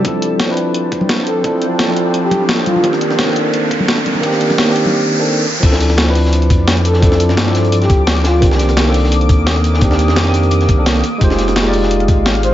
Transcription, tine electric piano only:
X:1
M:4/4
L:1/16
Q:"Swing 16ths" 1/4=172
K:C
V:1 name="Tine electric piano"
[F,CDEA]4- [F,CDEA] [F,CDEB]8- [F,CDEB]3 | [F,CDEA]4- [F,CDEA] [F,CDEA]8- [F,CDEA]3 | [_E,_B,CDG]4- [E,B,CDG] [E,B,CDA]8- [E,B,CDA]3 | [_E,_B,CDG]4- [E,B,CDG] [E,B,CDG]6 [E,B,CDA]3 z2 |
[F,CDEA]4- [F,CDEA] [F,CDEB]8- [F,CDEB]3 | [F,CDEA]4- [F,CDEA] [F,CDEA]8- [F,CDEA]3 | [_E,_B,CDG]4- [E,B,CDG] [E,B,CDA]8- [E,B,CDA]3 | [_E,_B,CDG]4- [E,B,CDG] [E,B,CDG]6 [E,B,CDA]3 z2 |
[_A,_EFGc]4- [A,EFGc] [A,EFGd]8- [A,EFGd]3 |]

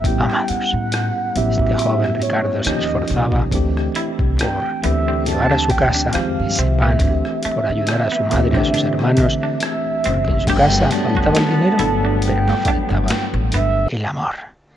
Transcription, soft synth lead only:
X:1
M:4/4
L:1/16
Q:"Swing 16ths" 1/4=69
K:G
V:1 name="Soft synth lead"
g2 f4 e4 ^c2 ^d3 z | z4 g2 e2 a2 g2 =f2 e2- | e12 e4 | g2 a2 a4 g4 g2 e2 |]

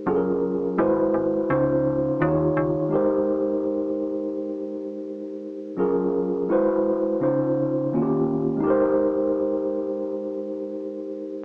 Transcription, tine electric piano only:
X:1
M:4/4
L:1/8
Q:"Swing 16ths" 1/4=84
K:Ab
V:1 name="Tine electric piano"
[_G,DFA=AB]2 [_A,=E_G=Bc]2 [D,D_EFc]2 [E,EFG=Gd]2 | [A,EGBc]8 | [_G,DFAB]2 [A,=E_G=Bc]2 [D,D_EFc]2 [E,_B,DFG=G]2 | [A,EGBc]8 |]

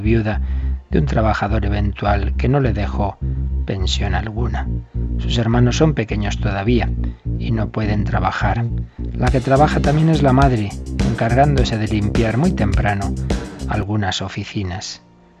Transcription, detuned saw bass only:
X:1
M:4/4
L:1/16
Q:1/4=104
K:Bbmix
V:1 name="Detuned saw bass" clef=bass
C,, z C,, C,, C,, z C,, C,, C,, z C,, C,, C,, z C,, C,, | C,, z C,, C,, C,, z C,, C,, C,, z C,, C,, C,, z C,, C,, | B,,, z B,,, B,,, B,,, z B,,, B,,, B,,, z B,,, B,,, B,,, z B,,, B,,, | B,,, z B,,, B,,, B,,, z B,,, B,,, B,,, z B,,, B,, B,,, z B,,, B,,, |
C,, z C,, C,, C,, z C,, C,, C,, z C,, C,, C,, z C,, C,, | C,, z C,, C,, C,, z C,, C,, C,, z C,, C,, C,, z C,, C,, |]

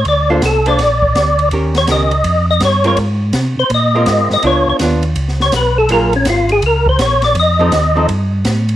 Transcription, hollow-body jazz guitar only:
X:1
M:4/4
L:1/8
Q:"Swing" 1/4=164
K:Bbmix
V:1 name="Hollow-body jazz guitar"
z [B,D=Ac] z [B,DAc] z4 | [E,_DGB] z [E,DGB] z4 [A,CFB] | z4 z [A,CFB]3 | [_CDF]2 [CDF] z4 z |
[_G,B,FA] z6 z | z [F,CE=A] z [F,CEA] z4 |]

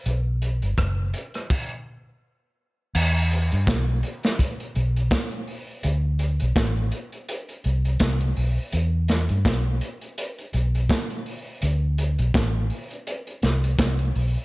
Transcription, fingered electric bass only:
X:1
M:4/4
L:1/16
Q:"Swing 16ths" 1/4=83
K:Em
V:1 name="Fingered electric bass" clef=bass
B,,,3 G,,, F,,,2 z8 z2 | E,,3 G,, B,,,2 z4 B,,,2 z4 | D,,3 B,,, A,,,2 z4 C,,2 C,,2 B,,, z | E,,3 G,, B,,,2 z4 B,,,2 z4 |
D,,3 B,,, A,,,2 z4 C,,2 C,,2 B,,, z |]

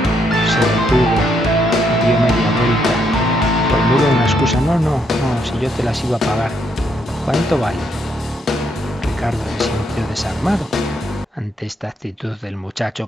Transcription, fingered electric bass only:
X:1
M:4/4
L:1/8
Q:1/4=107
K:Aphr
V:1 name="Fingered electric bass" clef=bass
A,,, A,,, A,,, A,,, A,,, A,,, A,,, A,,, | A,,, A,,, A,,, A,,, A,,, A,,, A,,, ^C,, | D,,, D,,, D,,, D,,, D,,,2 D,, G,,, | D,,, D,,, D,,, D,,, D,,,2 D,, G,,, |
D,,, D,,, D,,, D,,, D,,,2 D,, G,,, |]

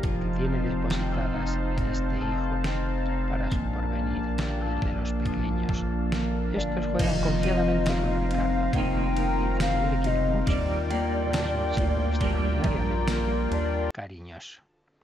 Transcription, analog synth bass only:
X:1
M:4/4
L:1/16
Q:1/4=69
K:Fmix
V:1 name="Analog synth bass" clef=bass
F,,,3 F,,,3 F,,,4 F,,,6 | B,,,3 B,,,3 B,,,4 B,,,4 G,,,2 | F,,,8 F,,,8 | E,,6 D,,4 B,,,4 E,,2 |]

